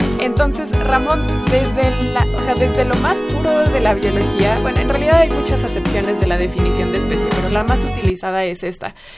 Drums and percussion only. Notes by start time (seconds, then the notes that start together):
0.00 snare, closed hi-hat
0.18 closed hi-hat
0.37 kick, closed hi-hat
0.55 closed hi-hat
0.73 kick, closed hi-hat
0.92 closed hi-hat
1.10 closed hi-hat
1.29 closed hi-hat
1.47 snare, closed hi-hat
1.65 closed hi-hat
1.83 kick, closed hi-hat
2.02 closed hi-hat
2.20 kick, closed hi-hat
2.38 closed hi-hat
2.56 closed hi-hat
2.75 closed hi-hat
2.93 snare, closed hi-hat
3.11 closed hi-hat
3.30 closed hi-hat
3.48 closed hi-hat
3.66 kick, closed hi-hat
3.84 closed hi-hat
4.03 closed hi-hat
4.21 snare, closed hi-hat
4.39 snare, closed hi-hat
4.58 closed hi-hat
4.76 kick, closed hi-hat
4.94 closed hi-hat
5.12 kick, closed hi-hat
5.31 closed hi-hat
5.49 kick, closed hi-hat
5.67 closed hi-hat
5.85 snare, closed hi-hat
6.04 closed hi-hat
6.22 kick, closed hi-hat
6.40 closed hi-hat
6.59 kick, closed hi-hat
6.77 closed hi-hat
6.95 closed hi-hat
7.14 closed hi-hat
7.32 snare, clap, closed hi-hat
7.50 closed hi-hat
7.68 kick, closed hi-hat
7.87 closed hi-hat
8.05 kick, closed hi-hat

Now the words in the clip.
Entonces, Ramón, desde la, o sea, desde lo más puro de la biología, bueno, en realidad hay muchas acepciones de la definición de especie, pero la más utilizada es esta.